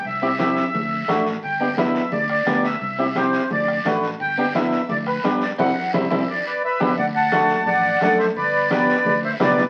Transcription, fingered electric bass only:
X:1
M:4/4
L:1/8
Q:1/4=173
K:G
V:1 name="Fingered electric bass" clef=bass
C,,4 D,,2 A,,,2 | G,,,4 D,,2 D,,2 | C,,4 D,,2 A,,,2 | G,,,4 D,,2 G,,2 |
C,, z C,, C,, z3 G,,, | D,,4 A,,,2 F,,2 | G,,,4 D,,2 B,,,2 |]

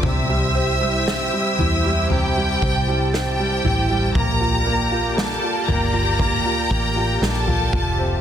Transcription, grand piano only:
X:1
M:4/4
L:1/16
Q:1/4=58
K:Bblyd
V:1 name="Grand piano"
C, G, C G, C G, E G, C, G, C G, C G, E G, | B, F B, F B, F B, F B, F B, F B, F F C |]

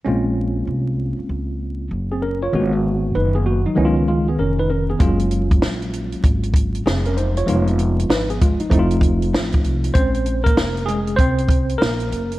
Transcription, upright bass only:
X:1
M:4/4
L:1/16
Q:"Swing 16ths" 1/4=97
K:Bbm
V:1 name="Upright bass" clef=bass
B,,,4 C,,3 z D,,4 G,,,4 | A,,,4 G,,,3 z D,,4 F,,,4 | G,,,4 B,,,3 z A,,,4 F,,,4 | F,,,4 A,,,3 z F,,,4 z2 C,,2 |
B,,,4 F,,,4 C,,4 B,,,2 G,,,2 |]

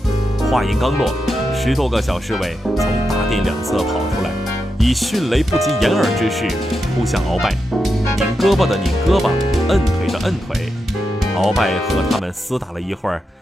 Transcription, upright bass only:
X:1
M:4/4
L:1/8
Q:"Swing" 1/4=177
K:Fm
V:1 name="Upright bass" clef=bass
A,,,3 G,,, C,,2 B,,,2 | C,,4 G,,,4 | F,,,4 =D,,4 | G,,,4 z4 |
F,,2 A,,2 F,,2 E,,2 | C,,2 B,,,2 =B,,,2 A,,,2 | B,,,2 C,, z D,,2 C,,2 | E,,2 F,,2 (3G,, E,, D,, B,,2 |
A,,2 G,,2 F,,2 D,, z |]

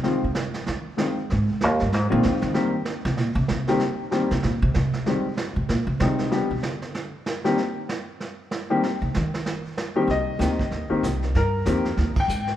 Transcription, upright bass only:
X:1
M:4/4
L:1/8
Q:"Swing" 1/4=191
K:Cm
V:1 name="Upright bass" clef=bass
C, C,3 E, z3 | A,, C,, E,, G,, A,, B,, D, E,- | E, z2 C, B,, C, C,2 | z3 C, B,, C, C,2 |
z3 C, B,, C, C,2 | z =B,, D,3 z3 | z8 | z C, E,3 z3 |
C,,2 D,,2 E,, z C,,2 | G,,2 F,,2 E,, z A,,2 |]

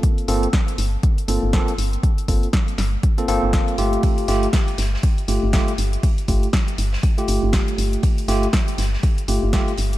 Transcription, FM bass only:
X:1
M:4/4
L:1/16
Q:"Swing 16ths" 1/4=120
K:Fmix
V:1 name="FM bass" clef=bass
z2 G,,, z3 G,,, z3 G,,, G,,, z2 G,,, z | z2 G,,, z3 G,,, z3 G,,, G,,, z2 G,,, z | z2 G,,, z3 G,,, z3 G,,, G,,, z2 G,,, z | z2 G,,, z3 G,,, z3 G,,, G,,, z2 G,,, z |
z2 G,,, z3 G,,, z3 G,,, G,,, z2 G,,, z |]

